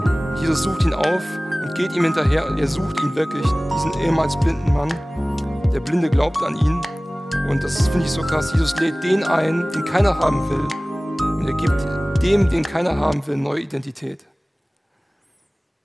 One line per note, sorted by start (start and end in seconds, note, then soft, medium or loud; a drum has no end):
0.00 3.38 G#3 medium
0.00 3.39 D#4 medium
0.00 3.40 F4 medium
0.00 3.40 G4 medium
0.06 0.72 F1 loud
0.06 3.41 D#3 medium
0.06 3.41 G#3 medium
0.06 3.41 C4 medium
0.06 3.41 F4 medium
0.06 3.42 G4 medium
0.06 0.56 F6 medium
0.06 kick loud
0.11 3.43 C5 medium
0.55 1.05 D#6 medium
0.80 0.89 G#1 soft
0.80 kick medium
1.04 1.53 G6 medium
1.04 finger snap loud
1.52 2.01 F6 medium
2.00 2.96 D#6 medium
2.25 2.34 G#1 soft
2.25 kick loud
2.48 2.91 G#1 medium
2.97 3.46 D#6 medium
2.97 finger snap loud
3.40 7.25 A#3 medium
3.40 7.26 C#4 medium
3.44 3.87 F#1 loud
3.44 7.76 C#3 medium
3.44 7.76 F#3 medium
3.44 7.76 A#3 medium
3.44 7.28 F4 medium
3.44 7.29 F#4 medium
3.44 7.76 A#4 medium
3.44 9.70 F5 medium
3.44 3.72 C#6 medium
3.44 kick loud
3.49 3.54 C5 medium
3.55 7.33 C#5 medium
3.71 6.43 A#5 medium
3.93 4.79 F#1 loud
3.93 closed hi-hat medium
4.41 kick medium
4.41 closed hi-hat medium
4.67 kick medium
4.90 5.00 C#2 soft
4.90 finger snap loud
4.90 closed hi-hat medium
5.16 5.59 C#2 medium
5.38 closed hi-hat medium
5.64 kick medium
5.87 closed hi-hat medium
6.12 kick loud
6.34 7.35 C#6 medium
6.34 closed hi-hat medium
6.61 kick loud
6.83 finger snap medium
6.83 closed hi-hat medium
7.32 7.74 F#1 medium
7.32 8.25 G6 medium
7.32 closed hi-hat medium
7.75 11.61 G#3 medium
7.75 11.62 D#4 medium
7.80 8.46 F1 loud
7.80 11.63 D#3 medium
7.80 11.63 G#3 medium
7.80 11.63 C4 medium
7.80 11.63 F4 medium
7.80 13.14 G4 medium
7.80 11.64 G4 medium
7.80 kick loud
7.80 closed hi-hat medium
7.85 11.65 C5 medium
8.23 8.29 E6 medium
8.29 8.79 F6 medium
8.29 closed hi-hat medium
8.54 8.63 G#1 medium
8.54 kick medium
8.76 9.27 G6 medium
8.76 finger snap loud
8.76 closed hi-hat medium
9.25 9.76 F6 medium
9.25 closed hi-hat medium
9.74 11.65 D#4 medium
9.74 10.24 D#6 medium
9.74 closed hi-hat medium
9.99 10.09 G#1 soft
9.99 kick loud
10.21 10.65 G#1 medium
10.21 11.22 C6 medium
10.21 closed hi-hat medium
10.70 finger snap loud
10.70 closed hi-hat medium
11.19 11.62 G#1 loud
11.19 11.69 D#6 medium
11.19 closed hi-hat medium
11.63 13.14 A#3 medium
11.63 13.14 C#4 medium
11.67 12.53 G1 loud
11.67 13.14 C#3 medium
11.67 13.14 G3 medium
11.67 13.14 A#3 medium
11.67 13.14 F4 medium
11.67 13.14 G4 medium
11.67 13.09 F6 medium
11.67 kick loud
11.67 closed hi-hat medium
11.72 13.14 C#5 medium
12.15 kick medium
12.15 closed hi-hat medium
12.42 kick medium
12.64 12.75 C#2 soft
12.64 finger snap loud
12.64 closed hi-hat medium
12.90 13.14 C#2 medium